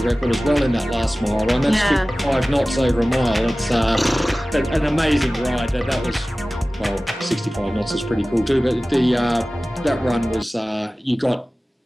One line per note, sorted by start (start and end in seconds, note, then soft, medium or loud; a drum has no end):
0.00 7.50 C3 medium
0.00 7.50 F3 medium
0.00 7.50 G#3 medium
0.00 7.53 F4 medium
0.00 7.54 A#4 medium
0.00 8.88 F5 medium
0.00 8.69 A#5 medium
0.10 0.14 F2 loud
0.10 7.53 A#3 medium
0.10 kick loud
0.10 closed hi-hat medium
0.23 0.35 F2 loud
0.23 cross-stick medium
0.23 mid tom medium
0.33 0.53 F1 loud
0.33 0.44 A#2 medium
0.33 snare medium
0.33 open hi-hat loud
0.46 0.52 F3 loud
0.46 0.53 F4 medium
0.46 closed hi-hat soft
0.57 0.67 G#2 medium
0.57 0.65 F4 medium
0.57 kick loud
0.57 clap loud
0.57 closed hi-hat medium
0.69 0.78 F2 loud
0.80 1.00 F1 medium
0.80 0.90 G#3 medium
0.80 open hi-hat loud
0.93 1.18 D#2 medium
0.93 closed hi-hat soft
1.03 kick loud
1.03 closed hi-hat medium
1.16 1.28 F2 loud
1.16 snare soft
1.26 1.46 F1 medium
1.26 1.37 A#2 medium
1.26 open hi-hat loud
1.39 1.45 F2 loud
1.39 closed hi-hat medium
1.50 1.64 F3 loud
1.50 kick loud
1.50 clap loud
1.50 closed hi-hat medium
1.62 1.71 C3 medium
1.62 cross-stick medium
1.62 snare medium
1.73 1.93 F1 loud
1.73 1.83 G#3 medium
1.73 open hi-hat loud
1.86 1.89 D#3 medium
1.86 closed hi-hat medium
1.96 2.00 F2 loud
1.96 kick loud
1.96 closed hi-hat medium
2.09 2.21 F2 loud
2.09 cross-stick medium
2.09 mid tom medium
2.19 2.39 F1 loud
2.19 2.30 A#2 medium
2.19 snare medium
2.19 open hi-hat loud
2.32 2.38 F3 loud
2.32 closed hi-hat medium
2.43 2.53 G#2 medium
2.43 kick loud
2.43 clap loud
2.43 closed hi-hat medium
2.55 2.64 F2 loud
2.55 mid tom medium
2.55 open hi-hat medium
2.66 2.86 F1 medium
2.66 2.76 G#3 medium
2.66 2.74 C4 medium
2.66 open hi-hat loud
2.79 3.03 D#2 medium
2.79 2.85 C4 medium
2.79 closed hi-hat medium
2.89 kick loud
2.89 closed hi-hat medium
3.02 3.14 F2 loud
3.02 snare soft
3.12 3.32 F1 medium
3.12 3.23 A#2 medium
3.12 cross-stick medium
3.12 clap medium
3.12 open hi-hat loud
3.25 3.31 F2 loud
3.25 closed hi-hat medium
3.36 3.50 F3 loud
3.36 kick loud
3.36 clap loud
3.36 closed hi-hat medium
3.48 3.57 C3 medium
3.48 cross-stick medium
3.48 snare medium
3.59 3.79 F1 loud
3.59 3.69 G#3 medium
3.59 mid tom medium
3.59 open hi-hat loud
3.72 3.75 D#3 medium
3.72 closed hi-hat medium
3.82 3.86 F2 loud
3.82 kick loud
3.82 closed hi-hat medium
3.95 4.07 F2 loud
3.95 cross-stick medium
3.95 mid tom medium
4.05 4.25 F1 loud
4.05 4.16 A#2 medium
4.05 snare medium
4.05 open hi-hat loud
4.18 4.24 F3 loud
4.18 closed hi-hat medium
4.29 4.39 G#2 medium
4.29 kick loud
4.29 clap loud
4.29 closed hi-hat medium
4.41 4.50 F2 loud
4.52 4.72 F1 medium
4.52 4.62 G#3 medium
4.52 open hi-hat loud
4.65 4.89 D#2 medium
4.65 closed hi-hat medium
4.75 kick loud
4.75 closed hi-hat medium
4.88 5.00 F2 loud
4.88 snare soft
4.98 5.18 F1 medium
4.98 5.09 A#2 medium
4.98 open hi-hat loud
5.11 5.17 F2 loud
5.11 closed hi-hat medium
5.22 5.36 F3 loud
5.22 kick loud
5.22 clap loud
5.22 closed hi-hat medium
5.34 5.43 C3 medium
5.34 cross-stick medium
5.34 snare medium
5.45 5.65 F1 loud
5.45 5.55 G#3 medium
5.45 open hi-hat loud
5.58 5.61 D#3 medium
5.58 closed hi-hat medium
5.68 5.72 F2 loud
5.68 kick loud
5.68 closed hi-hat medium
5.81 5.93 F2 loud
5.81 cross-stick medium
5.81 mid tom medium
5.91 6.11 F1 loud
5.91 6.02 A#2 medium
5.91 snare medium
5.91 open hi-hat loud
6.04 6.10 F3 loud
6.04 closed hi-hat medium
6.15 6.25 G#2 medium
6.15 kick loud
6.15 clap loud
6.15 closed hi-hat medium
6.27 6.36 F2 loud
6.27 mid tom medium
6.27 open hi-hat medium
6.38 6.58 F1 medium
6.38 6.49 G#3 medium
6.38 open hi-hat loud
6.51 6.76 D#2 medium
6.51 snare soft
6.51 closed hi-hat medium
6.61 kick loud
6.61 closed hi-hat medium
6.74 6.83 F2 loud
6.74 snare soft
6.84 7.04 F1 medium
6.84 6.89 A#2 medium
6.84 kick medium
6.84 cross-stick medium
6.84 clap medium
6.84 open hi-hat loud
6.97 7.01 F3 medium
6.97 closed hi-hat medium
7.08 7.12 A#2 medium
7.08 clap loud
7.08 closed hi-hat medium
7.21 7.33 F3 medium
7.21 cross-stick medium
7.21 snare medium
7.21 high tom medium
7.31 7.45 G#2 loud
7.31 snare medium
7.31 mid tom medium
7.31 open hi-hat loud
7.31 mid tom medium
7.44 7.52 F3 medium
7.44 closed hi-hat medium
7.44 mid tom medium
7.54 10.42 F1 medium
7.54 7.58 F2 loud
7.54 10.42 C3 medium
7.54 10.42 F3 medium
7.54 10.42 G#3 medium
7.54 10.42 F4 medium
7.54 closed hi-hat medium
7.67 7.79 F2 loud
7.76 7.88 A#2 medium
7.76 10.42 A#4 medium
7.87 7.96 F3 loud
7.87 7.97 F4 medium
7.87 10.42 D#5 medium
7.87 closed hi-hat medium
8.01 8.11 G#2 medium
8.01 8.09 F4 medium
8.01 closed hi-hat medium
8.12 8.22 F2 loud
8.12 10.42 G#5 medium
8.24 8.35 G#3 medium
8.24 closed hi-hat soft
8.37 8.62 D#2 medium
8.37 closed hi-hat soft
8.47 closed hi-hat medium
8.60 8.72 F2 loud
8.71 8.81 A#2 medium
8.71 closed hi-hat soft
8.83 8.89 F2 loud
8.83 closed hi-hat medium
8.94 9.08 F3 loud
8.94 closed hi-hat medium
9.07 9.15 C3 medium
9.17 9.28 G#3 medium
9.17 closed hi-hat medium
9.30 9.33 D#3 medium
9.30 closed hi-hat soft
9.35 closed hi-hat medium
9.40 9.45 F2 loud
9.40 closed hi-hat medium
9.53 9.65 F2 loud
9.64 9.74 A#2 medium
9.64 closed hi-hat soft
9.76 9.82 F3 loud
9.76 closed hi-hat medium
9.87 9.97 G#2 medium
9.87 closed hi-hat medium
10.00 10.08 F2 loud
10.10 10.21 G#3 medium
10.10 closed hi-hat soft
10.23 10.42 D#2 medium
10.23 closed hi-hat soft
10.33 closed hi-hat medium